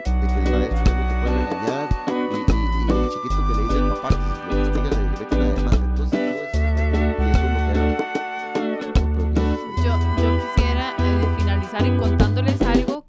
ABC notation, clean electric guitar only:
X:1
M:4/4
L:1/16
Q:"Swing 16ths" 1/4=74
K:Bm
V:1 name="Clean electric guitar"
z2 [B,DF] z3 [B,DF] z3 [B,DF] [B,DF] z2 [B,DF] z | z2 [B,DG] z3 [B,DG] z3 [B,DG] [B,DG] z2 [B,DG] z | z2 [A,DF] z3 [A,DF] z3 [A,DF] [A,DF] z2 [A,DF] z | z2 [B,EG] z3 [B,EG] z3 [B,EG] [B,EG] z2 [B,EG] z |]